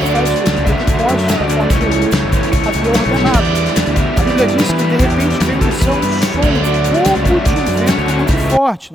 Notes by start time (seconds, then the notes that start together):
Already playing: D2 D5 F#5
0.03 D3 F#3 A3 D4 F#4 D5, shaker
0.15 closed hi-hat
0.25 closed hi-hat, shaker
0.36 closed hi-hat, shaker
0.46 D2 D3 F#3 A3 C#4 D4 F#4, snare, closed hi-hat, shaker
0.56 C#2, closed hi-hat, shaker
0.65 D3 F#3 A3 C#4 D4 F#4 E5, kick, closed hi-hat, shaker
0.79 snare
0.87 D2 D3 F#3 A3 D4 F#4, kick, closed hi-hat, shaker
0.99 closed hi-hat, shaker
1.09 F#2, closed hi-hat, shaker
1.19 closed hi-hat, shaker
1.29 D3 F#3 A3 C#4 D4 F#4 D5, snare, closed hi-hat, shaker
1.40 D2, shaker
1.49 D3 F#3 A3 C#4 D4 F#4, closed hi-hat, shaker
1.60 shaker
1.70 C#2 C#3 E3 A3 E4 G4 A4 C#5 G5 C#6, kick, closed hi-hat, shaker
1.81 closed hi-hat, shaker
1.91 closed hi-hat
2.02 closed hi-hat, shaker
2.11 C#2 C#3 E3 A3 E4 G4, snare, closed hi-hat, shaker
2.23 G1
2.32 C#3 E3 A3 E4 G4, kick, closed hi-hat, shaker
2.43 closed hi-hat, shaker
2.52 C#2 C#3 E3 A3 E4 G4 C#5, kick, closed hi-hat, shaker
2.63 snare, closed hi-hat, shaker
2.73 C#2, closed hi-hat, shaker
2.84 closed hi-hat, shaker
2.93 C#3 E3 A3 E4 G4 C#5, snare, closed hi-hat, shaker
3.04 B1, closed hi-hat
3.14 C#3 E3 A3 E4 G4, snare, shaker
3.25 snare
3.34 E2 E3 G3 B3 D4 E4 G4 D5 E5, kick, closed hi-hat, crash, shaker
3.45 closed hi-hat
3.55 closed hi-hat, shaker
3.66 snare, closed hi-hat, shaker
3.76 E2 E3 G3 B3 D4 E4 G4, snare, closed hi-hat, shaker
3.86 D2, closed hi-hat, shaker
3.95 E3 G3 B3 D4 E4 G4 E5, kick, closed hi-hat, shaker
4.17 E2 E3 G3 B3 D4 E4 G4 D5, kick, closed hi-hat, shaker
4.27 snare, closed hi-hat, shaker
4.38 G2, closed hi-hat, shaker
4.48 closed hi-hat, shaker
4.58 E3 G3 B3 D4 E4 G4 B4, snare, closed hi-hat, shaker
4.69 E3, shaker
4.79 E3 G3 B3 D4 E4 G4, closed hi-hat, shaker
4.89 shaker
4.99 E2 E3 G3 B3 D4 E4 G4, kick, closed hi-hat, shaker
5.10 closed hi-hat
5.20 closed hi-hat, shaker
5.30 closed hi-hat, shaker
5.40 E2 E3 G3 B3 D4 E4 G4, snare, closed hi-hat, shaker
5.45 F#4
5.51 D2, shaker
5.60 E3 G3 B3 D4 E4 G4 A4, kick, closed hi-hat, shaker
5.71 closed hi-hat
5.81 E2 E3 G3 B3 D4 E4 G4 B4, kick, closed hi-hat, shaker
5.92 closed hi-hat, shaker
6.02 G2, closed hi-hat, shaker
6.12 closed hi-hat, shaker
6.22 E3 G3 B3 D4 E4 G4 C#5, snare, closed hi-hat, shaker
6.32 E2, closed hi-hat, shaker
6.42 D2 D3 F#3 A3 C#4 D4 F#4 A4 F#5, kick, crash, shaker
6.55 shaker
6.63 D3 F#3 A3 D4 F#4 D5, shaker
6.74 closed hi-hat
6.84 closed hi-hat, shaker
6.94 closed hi-hat, shaker
7.05 D2 D3 F#3 A3 C#4 D4 F#4, snare, closed hi-hat, shaker
7.15 C#2, closed hi-hat, shaker
7.25 D3 F#3 A3 C#4 D4 F#4 E5, kick, closed hi-hat, shaker
7.45 D2 D3 F#3 A3 D4 F#4 D5, kick, closed hi-hat, shaker
7.56 snare, closed hi-hat, shaker
7.66 F#2, closed hi-hat, shaker
7.77 closed hi-hat, shaker
7.86 D3 F#3 A3 C#4 D4 F#4 C#5, snare, closed hi-hat, shaker
7.98 D2, shaker
8.07 D3 F#3 A3 C#4 D4 F#4, closed hi-hat, shaker
8.19 shaker
8.27 C#2 C#3 E3 A3 C#4 E4 G4 A4 E5 G5 C#6, kick, closed hi-hat, shaker
8.39 closed hi-hat, shaker
8.49 closed hi-hat, shaker